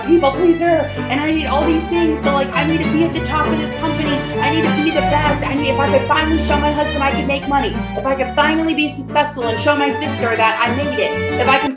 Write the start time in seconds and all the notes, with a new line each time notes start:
0.02 A1 G3 G4 G5
0.18 F#3 F#4 F#5
0.33 D3 E3 C4 E4 E5
0.65 G1 D3 D4 D5
0.97 D3 B3
1.30 D2 G3 G4 G5
1.61 D3 B3
1.92 D2 A3 A4 A5
2.23 F#3 A3 F#4 F#5
2.54 E2 E3 E4 E5
2.69 D3 D4 D5
2.84 C#3 G3 A3 C#4 C#5
3.13 D2 B2 B3 B4
3.45 F#3 A3
3.74 A1 D3 D4 D5
4.05 F#3 A3
4.33 A1 A3 A4 A5
4.64 F#3 G3 C4 G4 G5
4.94 A1 F#3 F#4 F#5
5.10 D#3 D#4 D#5
5.25 D3 F#3 C4 D4 D5
5.55 G1 A#2 A#3 A#4
5.86 G3 A#3
6.17 D2 D3 D4 D5
6.48 G3 A#3
6.78 D#2 D#3 D#4 D#5
7.10 F3 G3 A#3 F4 F5
7.42 A#1 G3 G4 G5
7.59 A3 A4 A5
7.74 G3 A#3 G4 G5
8.07 D2 F#3 F#4 F#5
8.42 A3 D4
8.76 A1
9.09 A3 D4
9.41 G2 A#3 D4 A#4 A#5
9.57 G2 G3 A#3
9.73 A4 A5
9.88 G2 G3 A#3
10.03 G2 A3 C#4 E4 G4 G5
10.19 G2 G3 A3 F#4 F#5
10.35 G2 E3 G3 E4 E5
10.65 F#2 A3 D4 F#4 D5
10.81 F#2 F#3 A3
10.98 A4
11.13 F#2 F#3 A3
11.28 F#2 A3 D4 F#4 F#5
11.44 F#2 F#3 A3 G4 G5
11.60 F#2 D3 F#3 A4 A5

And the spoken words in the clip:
people pleaser and I need all these things. So, like, I need to be at the top of this company. I need to be the best. I need, if I could finally show my husband I could make money, if I could finally be successful and show my sister that I made it, if I can